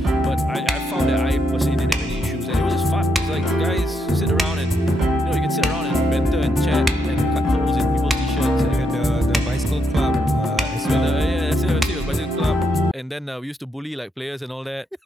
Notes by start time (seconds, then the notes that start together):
Already playing: D4 G4
0.05 D2 F3 C4 E4 G4 E5, kick, high bongo, cabasa
0.24 low conga, cabasa
0.38 high conga, cabasa
0.55 high bongo, cabasa
0.69 D4, finger snap, kick, cabasa
0.86 cabasa
0.96 F3 C4, low conga
1.00 D2 C5 E5, cabasa
1.17 high bongo, cabasa
1.30 F4, kick, cabasa
1.48 cabasa
1.61 high bongo, high conga, cabasa
1.79 low conga, cabasa
1.92 finger snap, kick, cabasa
2.09 D1, cabasa
2.23 high bongo, low conga, cabasa
2.41 cabasa
2.50 F3 A3, kick, low conga
2.54 F2 A3 C4 E4 G4, cabasa
2.71 high bongo, cabasa
2.85 high conga, cabasa
3.03 cabasa
3.16 E4, finger snap, kick, cabasa
3.33 high bongo, low conga, cabasa
3.43 F3 A3
3.47 E4 G4, cabasa
3.64 cabasa
3.77 G4, kick, high bongo, cabasa
3.95 cabasa
4.09 F2, high conga, low conga, cabasa
4.26 F2, low conga, cabasa
4.39 finger snap, kick, high bongo, cabasa
4.58 cabasa
4.71 low conga, cabasa
4.87 high bongo, low conga, cabasa
4.99 D2 F3 C4 E4 G4, kick, cabasa
5.19 cabasa
5.32 high conga, cabasa
5.49 high bongo, cabasa
5.63 D4, finger snap, kick, low conga, cabasa
5.81 cabasa
5.90 F3 C4
5.94 D2 C5 E5, high bongo, cabasa
6.12 cabasa
6.25 F4, kick, cabasa
6.43 low conga, cabasa
6.56 D4, high bongo, high conga, cabasa
6.71 F3 C4 E4 G4, cabasa
6.87 D2, finger snap, kick, cabasa
7.04 high bongo, cabasa
7.18 C4, low conga, cabasa
7.36 cabasa
7.45 E3 C4
7.49 C2 C3 A#3 D4 A#4, kick, cabasa
7.67 cabasa
7.79 high bongo, high conga, low conga, cabasa
7.97 cabasa
8.10 D4, finger snap, kick, cabasa
8.28 high bongo, cabasa
8.37 E3 C4
8.42 D4 A#4, cabasa
8.59 low conga, cabasa
8.72 G4, kick, cabasa
8.90 high bongo, cabasa
9.03 C2, high conga, cabasa
9.21 C2, low conga, cabasa
9.34 finger snap, kick, high bongo, low conga, cabasa
9.53 cabasa
9.65 low conga, cabasa
9.84 cabasa
9.94 D2 F3 C4 E4 G4 E5, kick, high bongo, cabasa
9.98 G4
10.14 low conga, cabasa
10.27 high conga, cabasa
10.44 high bongo, cabasa
10.58 D4, finger snap, kick, cabasa
10.76 cabasa
10.85 F3 C4
10.89 D2 C5 E5, low conga, cabasa
11.06 high bongo, cabasa
11.20 F4, kick, cabasa
11.38 cabasa
11.51 high bongo, high conga, cabasa
11.69 low conga, cabasa
11.82 finger snap, kick, cabasa
12.00 D1, cabasa
12.13 high bongo, low conga, cabasa
12.31 cabasa
12.40 F3 A3
12.44 F2 A3 C4 E4 G4, kick, low conga, cabasa
12.62 high bongo, cabasa
12.74 high conga, cabasa